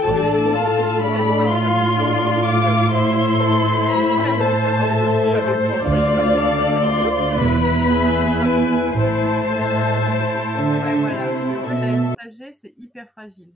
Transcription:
<<
  \new Staff \with { instrumentName = "Violin section" } { \time 6/8 \key a \minor \tempo 4. = 40 a''4 b''8 c'''4 d'''8 | c'''4 b''8 a''4 r8 | f''4 c'''8 b''4 gis''8 | a''2~ a''8 r8 | }
  \new Staff \with { instrumentName = "Violin section" } { \time 6/8 \key a \minor <d' d''>8 <f' f''>8 <d' d''>8 <f' f''>8 <d' d''>8 <f' f''>8 | <c'' e''>8 <a' c''>8 <c'' e''>8 <a' c''>8 <c'' e''>8 <a' c''>8 | <f' c''>8 <a' d''>8 <f' c''>8 <e' b'>8 <gis' e''>8 <e' b'>8 | <e' c''>8 <a' e''>8 <e' c''>8 <a' e''>8 <e' c''>8 <a' e''>8 | }
  \new Staff \with { instrumentName = "Viola section" } { \time 6/8 \key a \minor a'4. f'4. | e'4. c''8 a'8 c''8 | d''4. b'4. | c''2~ c''16 r8. | }
  \new Staff \with { instrumentName = "Cello section" } { \clef bass \time 6/8 \key a \minor a,2.~ | a,2. | d,4. e,4. | a,4. d8 c8 b,8 | }
  \new Staff \with { instrumentName = "Double bass section" } { \clef bass \time 6/8 \key a \minor a,,4 r2 | r2. | d,4 r8 e,,4 r8 | a,,4 r2 | }
>>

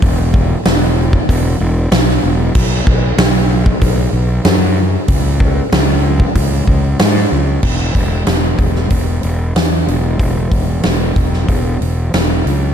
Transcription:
<<
  \new Staff \with { instrumentName = "Fingered electric bass" } { \clef bass \time 4/4 \key cis \minor \tempo 4 = 94 e,,4 e,,4 e,,8 e,,8 b,,8 e,,8 | b,,8 b,,8 b,,4 b,,8 b,,8 fis,4 | cis,4 cis,4 cis,8 cis,8 gis,8 cis,8 | e,,8 e,,8 e,,8 e,,8 e,,8 e,,8 e,8 e,,8 |
e,,8 e,,8 e,,8 e,,8 e,,8 e,,8 e,,8 cis,8 | }
  \new DrumStaff \with { instrumentName = "Drums" } \drummode { \time 4/4 <hho bd>8 bd8 <hho sn>8. bd16 <hho bd>4 <hho sn>16 sn8. | <cymc bd>8 bd8 <hho sn>8. bd16 <hho bd>4 <hho sn>4 | <hho bd>8 bd8 <hho sn>8. bd16 <hho bd>8 bd8 <hho sn>16 sn8. | <cymc bd>8 <hho bd>8 <hho sn>8 <hho bd>16 sn16 <hho bd>8 hho8 <hho sn>8 hho8 |
<hho bd>8 <hho bd>8 <hho sn>8 <hho bd>16 sn16 <hho bd>8 hho8 <hho sn>8 hho8 | }
>>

